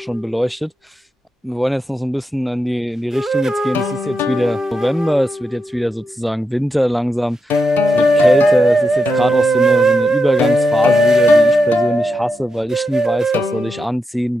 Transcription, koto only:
0.00 0.68 G3 soft
0.00 0.25 D4 soft
3.75 6.38 G3 soft
4.19 5.94 D4 soft
7.50 10.06 D3 medium
7.76 9.44 G#3 soft
7.98 9.65 D4 soft
8.19 9.87 F4 soft
8.40 10.08 G#4 soft
9.06 10.41 C3 soft
10.39 13.05 D3 medium
10.84 12.60 G#3 soft
11.28 13.06 D4 soft
11.72 13.51 F4 soft
13.34 13.84 G3 medium

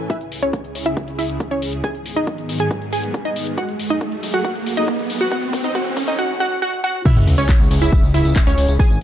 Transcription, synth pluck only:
0.10 0.36 E4 medium
0.10 0.36 E5 loud
0.43 0.77 C#4 medium
0.43 0.77 C#5 medium
0.86 1.12 E4 medium
0.86 1.12 E5 medium
1.19 1.44 E4 medium
1.19 1.44 E5 medium
1.51 1.77 C#4 medium
1.51 1.77 C#5 medium
1.84 2.10 G#4 medium
1.84 2.10 G#5 loud
2.16 2.51 D#4 medium
2.16 2.51 D#5 medium
2.60 2.86 G#4 medium
2.60 2.86 G#5 medium
2.93 3.18 G#4 medium
2.93 3.18 G#5 medium
3.25 3.51 D#4 medium
3.25 3.51 D#5 medium
3.58 3.84 F#4 medium
3.58 3.84 F#5 medium
3.90 4.25 D#4 medium
3.90 4.25 D#5 medium
4.34 4.43 F#4 medium
4.34 4.43 F#5 medium
4.45 4.70 F#4 medium
4.45 4.70 F#5 medium
4.77 5.12 D#4 medium
4.77 5.12 D#5 medium
5.21 5.30 F#4 medium
5.21 5.30 F#5 medium
5.32 5.57 F#4 medium
5.32 5.57 F#5 loud
5.64 5.73 D#4 medium
5.64 5.73 D#5 medium
5.75 6.01 F#4 medium
5.75 6.01 F#5 loud
6.08 6.17 D#4 medium
6.08 6.17 D#5 loud
6.19 6.39 F#4 medium
6.19 6.39 F#5 loud
6.40 6.60 F#4 medium
6.40 6.60 F#5 loud
6.62 6.82 F#4 medium
6.62 6.82 F#5 loud
6.84 7.04 F#4 medium
6.84 7.04 F#5 loud
7.06 7.31 E4 medium
7.06 7.31 E5 loud
7.38 7.72 C#4 medium
7.38 7.72 C#5 medium
7.82 8.07 E4 medium
7.82 8.07 E5 loud
8.14 8.40 E4 medium
8.14 8.40 E5 medium
8.47 8.73 C#4 medium
8.47 8.73 C#5 medium
8.80 9.04 G#4 medium
8.80 9.04 G#5 loud

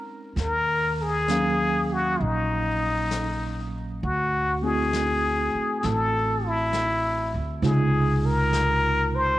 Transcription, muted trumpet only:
0.40 1.03 A#4 medium
1.02 1.94 G#4 medium
1.93 2.23 F#4 medium
2.21 3.73 D#4 medium
4.04 4.65 F#4 medium
4.63 5.79 G#4 medium
5.80 5.87 G#4 medium
5.85 6.48 A4 medium
6.46 7.35 E4 medium
7.65 8.27 G#4 medium
8.26 9.17 A#4 medium
9.15 9.38 C5 medium

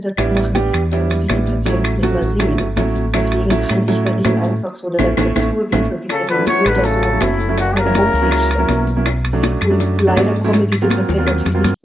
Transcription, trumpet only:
6.11 6.28 A4 medium
6.30 6.46 B4 medium
6.48 6.68 C#5 loud
6.67 6.86 B4 medium
6.85 7.23 A4 medium
7.22 7.58 E4 medium
7.59 7.79 F#4 medium
7.77 8.88 A#4 loud

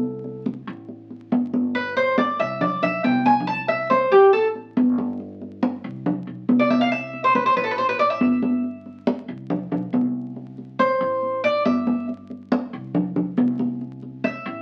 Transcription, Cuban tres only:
0.00 0.42 A4 medium
1.75 1.96 B4 medium
1.97 2.18 C5 medium
2.18 2.39 D5 medium
2.40 2.61 E5 loud
2.61 2.82 D5 medium
2.83 3.04 E5 medium
3.04 3.25 G5 medium
3.26 3.47 G#5 medium
3.47 3.68 A5 medium
3.68 3.89 E5 medium
3.90 4.11 C5 medium
4.12 4.33 G4 medium
4.33 4.46 A4 medium
6.59 6.70 D5 medium
6.70 6.81 E5 medium
6.81 6.91 F5 loud
6.92 7.22 E5 medium
7.24 7.34 C5 medium
7.35 7.45 B4 medium
7.46 7.56 C5 medium
7.57 7.63 B4 medium
7.64 7.71 A4 medium
7.71 7.78 B4 medium
7.78 7.88 C5 medium
7.89 7.99 B4 medium
7.99 8.10 D5 loud
8.10 9.14 E5 medium
10.79 11.40 C5 medium
11.44 11.65 D5 loud
11.65 12.06 E5 medium
14.24 14.61 E5 medium

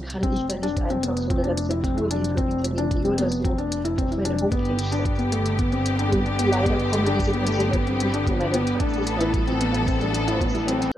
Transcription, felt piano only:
0.23 0.44 C4 medium
0.63 0.84 D4 medium
0.90 1.00 C4 medium
1.03 1.24 B3 medium
1.30 1.41 C4 medium
1.44 1.64 D4 medium
1.70 1.81 E4 medium
1.84 1.94 C4 medium
1.97 2.08 E4 medium
2.11 2.32 D4 medium
2.37 2.58 C4 medium
2.78 2.99 D4 medium
3.05 3.15 C4 medium
3.18 3.39 B3 medium
3.45 3.55 C4 medium
3.58 3.79 D4 medium
3.85 3.95 E4 medium
3.98 4.08 C4 medium
4.11 4.22 E4 medium
4.25 4.46 D4 medium
4.52 4.72 B3 medium
4.92 5.13 D4 medium
5.18 5.29 B3 medium
5.32 5.53 A3 medium
5.58 5.69 B3 medium
5.72 5.93 C4 medium
5.99 6.09 D4 medium
6.12 6.23 B3 medium
6.26 6.36 D4 medium
6.39 6.60 B3 medium
6.66 6.87 B3 medium
7.06 7.27 D4 medium
7.33 7.44 B3 medium
7.47 7.68 A3 medium
7.74 7.84 B3 medium
7.87 8.08 C4 medium
8.14 8.24 D4 medium
8.27 8.38 B3 medium
8.41 8.51 D4 medium
8.54 8.74 B3 medium
8.80 9.01 D4 medium
9.21 9.41 E4 medium
9.47 9.58 C4 medium
9.61 9.82 B3 medium
9.88 9.98 C4 medium
10.01 10.22 D4 medium
10.28 10.38 E4 medium
10.41 10.51 B3 medium
10.54 10.65 E4 medium
10.67 10.88 C4 medium

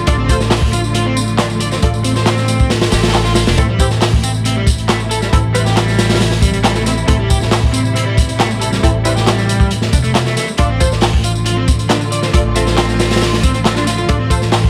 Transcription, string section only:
0.00 3.54 D3 medium
0.00 3.54 F3 medium
0.00 7.04 A3 medium
0.00 3.54 F4 medium
3.58 10.54 C3 medium
3.58 10.54 E3 medium
3.58 10.54 E4 medium
7.08 10.55 G3 medium
10.58 14.70 D3 medium
10.58 14.70 F3 medium
10.58 14.70 A3 medium
10.58 14.70 F4 loud

